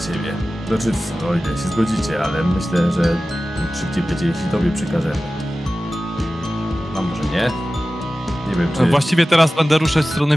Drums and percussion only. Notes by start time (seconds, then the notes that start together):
0.13 closed hi-hat
0.40 kick
0.67 closed hi-hat
0.93 kick, snare
1.20 closed hi-hat
1.46 kick
1.72 closed hi-hat
1.98 kick, snare
2.25 closed hi-hat
2.51 kick
2.77 closed hi-hat
3.03 kick, snare
3.29 closed hi-hat
3.56 kick
3.81 closed hi-hat
4.08 kick, snare
4.35 closed hi-hat
4.61 kick
4.87 closed hi-hat
5.13 kick, snare
5.40 closed hi-hat
5.66 kick
5.93 closed hi-hat
6.19 kick, snare
6.45 closed hi-hat
6.58 snare
6.71 kick
6.97 closed hi-hat
7.23 kick, snare
7.49 closed hi-hat
7.76 kick
8.02 closed hi-hat
8.28 kick, snare
8.54 closed hi-hat
9.85 kick, closed hi-hat, crash, tambourine
9.99 closed hi-hat
10.11 closed hi-hat, tambourine